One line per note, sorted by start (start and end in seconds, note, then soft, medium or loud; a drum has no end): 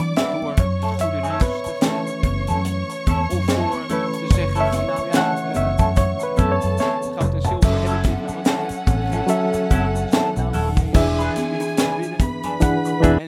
0.00 0.13 E3 medium
0.00 0.60 F#3 medium
0.00 0.60 G3 soft
0.00 0.60 D4 medium
0.00 0.54 D5 medium
0.00 0.54 D6 medium
0.00 muted clean electric guitar stroke soft
0.16 0.31 G3 medium
0.16 0.31 D4 medium
0.16 0.31 F#4 medium
0.16 0.31 B4 medium
0.16 0.60 E5 medium
0.16 snare loud
0.16 closed hi-hat medium
0.16 muted conga soft
0.16 high conga medium
0.42 high conga medium
0.57 1.43 F#2 medium
0.57 6.34 C#5 medium
0.57 1.02 C#5 medium
0.57 6.34 C#6 medium
0.57 muted clean electric guitar stroke soft
0.57 kick loud
0.57 closed hi-hat medium
0.57 low conga medium
0.82 0.92 A3 medium
0.82 0.92 C#4 medium
0.82 0.92 E4 medium
0.82 0.92 A4 medium
0.82 closed hi-hat soft
0.99 1.43 E5 loud
0.99 muted clean electric guitar stroke soft
0.99 closed hi-hat medium
0.99 muted conga soft
0.99 low conga medium
0.99 shaker medium
1.23 1.39 A3 medium
1.23 1.40 C#4 medium
1.23 1.40 E4 medium
1.23 1.40 A4 medium
1.23 shaker soft
1.40 3.44 B4 medium
1.40 muted clean electric guitar stroke soft
1.40 kick medium
1.40 snare soft
1.40 closed hi-hat medium
1.40 high conga medium
1.40 shaker medium
1.64 muted clean electric guitar stroke soft
1.64 muted fingered electric bass stroke soft
1.64 closed hi-hat soft
1.64 shaker medium
1.81 3.88 E3 medium
1.81 1.96 A3 medium
1.81 3.89 A3 soft
1.81 1.96 C#4 medium
1.81 3.90 C#4 medium
1.81 1.96 E4 medium
1.81 1.97 A4 medium
1.81 snare loud
1.81 closed hi-hat medium
1.81 muted conga soft
1.81 shaker medium
2.07 shaker soft
2.23 2.51 F#1 loud
2.23 muted clean electric guitar stroke soft
2.23 kick medium
2.23 closed hi-hat medium
2.23 high conga medium
2.47 2.82 F#2 loud
2.47 2.58 A3 soft
2.47 2.58 C#4 soft
2.47 2.57 E4 soft
2.47 2.57 A4 soft
2.47 closed hi-hat soft
2.47 low conga medium
2.47 shaker soft
2.65 muted clean electric guitar stroke soft
2.65 closed hi-hat medium
2.65 muted conga soft
2.65 shaker medium
2.89 muted clean electric guitar stroke soft
2.89 closed hi-hat soft
2.89 shaker medium
3.06 3.26 E2 medium
3.06 3.21 A3 medium
3.06 3.21 C#4 medium
3.06 3.21 E4 medium
3.06 3.22 A4 medium
3.06 kick medium
3.06 closed hi-hat medium
3.06 high conga medium
3.06 shaker soft
3.30 3.65 F#2 medium
3.30 muted clean electric guitar stroke soft
3.30 closed hi-hat medium
3.30 shaker soft
3.48 3.71 A3 medium
3.48 3.72 C#4 medium
3.48 3.72 E4 medium
3.48 3.72 A4 medium
3.48 snare loud
3.48 closed hi-hat medium
3.48 muted conga soft
3.48 high conga medium
3.48 shaker medium
3.72 muted clean electric guitar stroke soft
3.72 closed hi-hat soft
3.72 high conga medium
3.72 shaker medium
3.89 5.10 E3 medium
3.89 4.02 A3 medium
3.89 5.10 A3 medium
3.89 4.02 C#4 medium
3.89 5.11 C#4 medium
3.89 4.03 E4 medium
3.89 4.03 A4 medium
3.89 4.11 B4 medium
3.89 closed hi-hat medium
3.89 muted conga soft
3.89 low conga medium
3.89 shaker soft
4.13 muted clean electric guitar stroke soft
4.13 closed hi-hat soft
4.13 shaker soft
4.30 4.83 F#1 loud
4.30 muted clean electric guitar stroke soft
4.30 kick loud
4.30 closed hi-hat medium
4.30 muted conga soft
4.30 low conga medium
4.30 shaker medium
4.34 4.61 C#5 medium
4.55 4.68 A3 medium
4.55 4.67 C#4 medium
4.55 4.67 E4 medium
4.55 4.67 A4 medium
4.55 closed hi-hat soft
4.55 shaker soft
4.60 4.88 E5 loud
4.71 muted clean electric guitar stroke soft
4.71 snare soft
4.71 closed hi-hat medium
4.71 high conga medium
4.71 shaker soft
4.89 5.16 C#5 medium
4.96 muted clean electric guitar stroke soft
4.96 muted fingered electric bass stroke soft
4.96 closed hi-hat soft
4.96 shaker medium
5.13 5.52 E3 medium
5.13 5.28 A3 medium
5.13 5.52 A3 soft
5.13 5.28 C#4 medium
5.13 5.52 C#4 medium
5.13 5.28 E4 medium
5.13 5.28 A4 medium
5.13 snare loud
5.13 closed hi-hat loud
5.13 shaker medium
5.17 5.58 F#5 loud
5.37 closed hi-hat soft
5.37 shaker soft
5.54 5.75 F#1 medium
5.54 5.95 E5 medium
5.54 muted clean electric guitar stroke soft
5.54 closed hi-hat medium
5.54 muted conga soft
5.54 high conga medium
5.54 shaker medium
5.78 6.13 F#2 medium
5.78 5.89 A3 medium
5.78 5.89 C#4 soft
5.78 5.88 E4 medium
5.78 5.88 A4 medium
5.78 kick medium
5.78 closed hi-hat medium
5.78 low conga medium
5.78 shaker soft
5.96 6.23 C#5 medium
5.96 kick loud
5.96 closed hi-hat medium
5.96 shaker medium
6.20 6.50 B4 medium
6.20 muted clean electric guitar stroke soft
6.20 closed hi-hat soft
6.20 shaker medium
6.37 6.58 F#2 medium
6.37 6.52 A3 medium
6.37 6.52 C#4 medium
6.37 6.52 E4 medium
6.37 7.19 A4 medium
6.37 6.52 A4 medium
6.37 7.19 A5 medium
6.37 kick medium
6.37 closed hi-hat medium
6.37 muted conga soft
6.37 high conga medium
6.37 shaker soft
6.52 6.79 C#5 medium
6.61 6.77 F#2 medium
6.61 muted clean electric guitar stroke soft
6.61 closed hi-hat soft
6.61 shaker soft
6.78 6.93 A3 medium
6.78 6.93 C#4 medium
6.78 6.93 E4 medium
6.78 6.94 A4 medium
6.78 7.59 C#5 medium
6.78 snare medium
6.78 muted conga soft
6.78 high conga medium
6.78 shaker medium
7.02 high conga medium
7.02 shaker medium
7.21 7.55 F1 medium
7.21 muted clean electric guitar stroke soft
7.21 mid tom medium
7.21 muted conga soft
7.21 low conga medium
7.21 shaker medium
7.44 7.55 A3 soft
7.44 7.55 C#4 soft
7.44 7.54 E4 soft
7.44 7.54 A4 medium
7.44 floor tom medium
7.44 shaker medium
7.62 8.15 F#1 loud
7.62 8.83 F#3 medium
7.62 10.91 C#4 medium
7.62 8.83 C#4 medium
7.62 10.91 A4 medium
7.62 8.84 A4 medium
7.62 8.84 E5 medium
7.62 10.91 F#5 loud
7.62 muted clean electric guitar stroke soft
7.62 kick loud
7.62 crash loud
7.62 muted conga soft
7.62 low conga medium
7.62 shaker medium
7.86 7.99 F#3 medium
7.86 7.99 C#4 medium
7.86 7.99 E4 medium
7.86 7.98 A4 medium
7.86 shaker soft
8.03 muted clean electric guitar stroke soft
8.03 kick medium
8.03 snare soft
8.03 closed hi-hat medium
8.03 muted conga soft
8.03 high conga medium
8.28 muted clean electric guitar stroke medium
8.28 muted fingered electric bass stroke soft
8.28 shaker medium
8.45 8.59 F#3 medium
8.45 8.60 C#4 medium
8.45 8.60 E4 medium
8.45 8.60 A4 medium
8.45 snare loud
8.45 closed hi-hat medium
8.45 muted conga soft
8.45 shaker medium
8.69 muted fingered electric bass stroke soft
8.69 closed hi-hat soft
8.69 shaker soft
8.87 9.20 A1 medium
8.87 muted clean electric guitar stroke soft
8.87 kick medium
8.87 closed hi-hat medium
8.87 high conga medium
8.87 shaker medium
9.10 9.22 F#3 medium
9.10 9.21 C#4 medium
9.10 9.21 E4 medium
9.10 9.21 A4 medium
9.10 low conga medium
9.10 shaker medium
9.27 10.48 F#3 medium
9.27 10.49 C#4 medium
9.27 10.50 A4 medium
9.27 10.50 E5 medium
9.27 closed hi-hat medium
9.27 shaker medium
9.53 muted clean electric guitar stroke soft
9.53 muted fingered electric bass stroke soft
9.53 closed hi-hat medium
9.53 shaker soft
9.70 10.04 F#1 medium
9.70 9.84 F#3 medium
9.70 9.84 C#4 medium
9.70 9.85 E4 medium
9.70 9.85 A4 medium
9.70 kick loud
9.70 closed hi-hat medium
9.70 muted conga soft
9.70 high conga medium
9.70 shaker soft
9.95 muted clean electric guitar stroke soft
9.95 shaker medium
10.12 10.26 F#3 medium
10.12 10.26 C#4 medium
10.12 10.26 E4 medium
10.12 10.26 A4 medium
10.12 snare loud
10.12 closed hi-hat medium
10.12 high conga medium
10.12 shaker medium
10.36 10.50 B1 medium
10.36 muted clean electric guitar stroke soft
10.36 high conga medium
10.36 shaker soft
10.53 10.87 D#1 medium
10.53 10.66 F#3 medium
10.53 10.66 C#4 medium
10.53 10.66 E4 medium
10.53 10.66 A4 medium
10.53 open hi-hat medium
10.53 muted conga soft
10.53 low conga medium
10.53 shaker medium
10.76 muted clean electric guitar stroke soft
10.76 kick medium
10.76 shaker soft
10.93 11.28 E1 loud
10.93 12.15 E3 medium
10.93 12.15 D4 medium
10.93 12.16 G#4 medium
10.93 12.17 G#4 medium
10.93 12.16 E5 medium
10.93 12.18 G#5 medium
10.93 muted clean electric guitar stroke soft
10.93 kick loud
10.93 crash loud
10.93 muted conga soft
10.93 low conga medium
10.93 shaker medium
11.19 11.31 B3 medium
11.19 11.31 D4 medium
11.19 11.31 G#4 medium
11.19 11.31 B4 medium
11.19 shaker medium
11.36 snare soft
11.36 closed hi-hat medium
11.36 muted conga soft
11.36 high conga medium
11.36 shaker medium
11.60 muted clean electric guitar stroke soft
11.60 closed hi-hat soft
11.60 shaker medium
11.77 11.92 B3 medium
11.77 11.92 D4 medium
11.77 11.93 G#4 medium
11.77 11.93 B4 medium
11.77 snare loud
11.77 closed hi-hat loud
11.77 muted conga soft
11.77 shaker medium
12.03 shaker soft
12.20 13.19 B4 medium
12.20 13.19 B5 medium
12.20 muted clean electric guitar stroke soft
12.20 kick medium
12.20 closed hi-hat medium
12.20 muted conga soft
12.20 high conga medium
12.20 shaker medium
12.43 12.54 B3 medium
12.43 12.53 D4 medium
12.43 12.53 G#4 medium
12.43 12.53 B4 medium
12.43 closed hi-hat medium
12.43 low conga medium
12.43 shaker soft
12.60 12.92 E3 medium
12.60 12.93 D4 medium
12.60 12.93 G#4 medium
12.60 12.94 F#5 medium
12.60 kick loud
12.60 closed hi-hat medium
12.60 shaker medium
12.85 muted clean electric guitar stroke soft
12.85 closed hi-hat soft
12.85 shaker medium
13.00 13.19 E1 medium
13.00 13.19 E3 medium
13.00 13.16 B3 medium
13.00 13.19 D4 medium
13.00 13.16 D4 medium
13.00 13.19 G#4 medium
13.00 13.17 G#4 medium
13.00 13.17 B4 medium
13.00 13.19 E5 medium
13.00 kick medium
13.00 closed hi-hat medium
13.00 muted conga soft
13.00 high conga medium
13.00 shaker soft